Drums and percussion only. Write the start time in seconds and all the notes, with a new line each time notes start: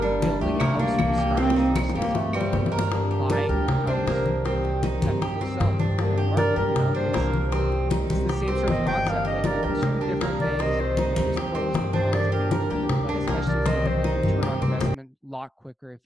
0.03 high bongo, high conga
0.22 high bongo, high conga
0.41 high bongo, high conga
0.60 high bongo, high conga, low conga, claves
0.79 high bongo, high conga, low conga
0.99 high bongo, low bongo, high conga, claves
1.18 high conga
1.37 high bongo, high conga
1.50 high bongo
1.57 high conga
1.75 low bongo, high conga, claves
1.90 high bongo
1.95 high conga
2.02 high bongo
2.15 low bongo, high conga
2.33 high conga, claves
2.41 low bongo
2.53 low bongo, high conga
2.66 low bongo
2.72 high conga
2.79 low bongo
2.91 high bongo, high conga
3.11 high conga
3.30 high bongo, high conga
3.49 high conga
3.68 high bongo, high conga, low conga
3.87 high conga, low conga
4.06 high bongo, low bongo, high conga
4.26 high conga
4.45 high bongo, high conga
4.64 high bongo, high conga
4.83 high bongo, high conga
5.02 high conga
5.22 high bongo, high conga
5.41 high bongo, high conga
5.60 high bongo, low bongo, high conga
5.80 high bongo, high conga
5.99 high bongo, high conga
6.18 high conga
6.37 high bongo, high conga
6.56 high conga
6.76 high bongo, high conga, low conga
6.95 high conga
7.14 high bongo, low bongo, high conga
7.34 high conga
7.52 high bongo, high conga
7.72 high bongo, high conga
7.91 high bongo, high conga
8.10 high conga
8.29 high bongo, high conga
8.48 high bongo, high conga
8.68 high bongo, low bongo, high conga
8.87 high bongo, high conga
9.06 high bongo, high conga
9.25 high conga
9.44 high bongo, high conga
9.63 high conga
9.82 high bongo, high conga, low conga
10.02 high conga
10.21 high bongo, low bongo, high conga
10.40 high conga
10.60 high bongo, high conga
10.79 high bongo, high conga
10.97 high bongo, high conga
11.16 high conga
11.36 high bongo, high conga
11.55 high bongo, high conga
11.74 high bongo, low bongo, high conga
11.93 high bongo, high conga
12.13 high bongo, high conga
12.32 high conga
12.51 high bongo, high conga
12.70 high conga
12.89 high bongo, high conga, low conga
13.09 high conga
13.28 high bongo, low bongo, high conga
13.47 high conga
13.66 high bongo, high conga
13.85 high bongo, high conga
14.04 high bongo
14.23 high conga
14.43 high bongo, low conga
14.62 high bongo, low conga
14.81 high bongo, low bongo, low conga